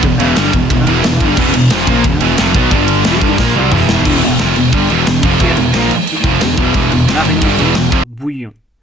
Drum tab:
CC |--------|x-------|--------|xxxxxxxx|
RD |xxxxxxxx|-xxxxxxx|xxxx----|--------|
SD |--o---o-|--o---o-|--o-o--o|--o---o-|
T2 |--------|--------|------o-|--------|
BD |o--oo--o|o--oo--o|o--oo---|o---o--o|

CC |xxxxxxxx|xxxxxxxx|
RD |--------|--------|
SD |--o---o-|--o---o-|
T2 |--------|--------|
BD |o----o-o|o---o--o|